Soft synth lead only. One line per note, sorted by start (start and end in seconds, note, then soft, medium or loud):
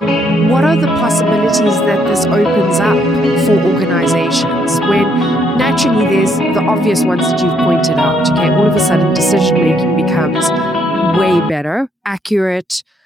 0.88 1.69 D#5 loud
1.68 2.47 C#5 loud
2.46 2.86 B4 medium
2.85 4.03 G#4 medium
7.20 8.00 E5 loud
7.98 8.79 D#5 loud
8.78 9.16 C#5 medium
9.17 10.31 B4 medium